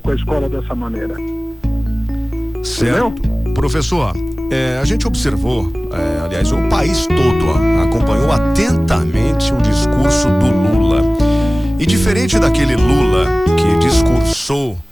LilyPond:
<<
  \new Staff \with { instrumentName = "Tenor saxophone" } { \time 7/8 \key a \major \tempo 4 = 132 r2. r8 | r2. r8 | r2. r8 | r2 r8 d'4 |
e'4 e'8 fis'4 e'4 | cis'2 r8 cis'4 | d'4 d'4. e'4 | d'4 r4. e'4 |
fis'4 fis'8 gis'4 e'4 | }
  \new Staff \with { instrumentName = "Tine electric piano" } { \time 7/8 \key a \major r8 fis'4 r8 e'8 e'4 | cis'8 a8 cis'8 e'8 fis'8 e'8 cis'8 | r8 fis'4 r8 e'8 e'4 | d'8 b8 cis'8 e'8 fis'8 e'8 d'8 |
r8 fis'4 r8 e'8 e'4 | cis'8 a8 cis'8 e'8 fis'8 e'8 cis'8 | r8 fis'4 r8 e'8 e'4 | d'8 b8 cis'8 e'8 fis'8 e'8 d'8 |
r8 fis'4 r8 e'8 e'4 | }
  \new Staff \with { instrumentName = "Fretless electric bass" } { \clef bass \time 7/8 \key a \major a,,2.~ a,,8 | a,,2.~ a,,8 | a,,2.~ a,,8 | a,,2.~ a,,8 |
a,,4. e,4 a,,4 | a,,4. e,4 a,,4 | a,,4. fis,4 a,,4 | a,,4. fis,4 a,,4 |
a,,4. e,4 a,,4 | }
  \new DrumStaff \with { instrumentName = "Drums" } \drummode { \time 7/8 r4. r4 r4 | r4. r4 r4 | r4. r4 r4 | r4. r4 r4 |
r4. r4 r4 | r4. r4 r4 | r4. r4 r4 | r4. r4 r4 |
<hh bd>8 hh8 hh8 hh8 hh8 <hh bd>8 hh8 | }
>>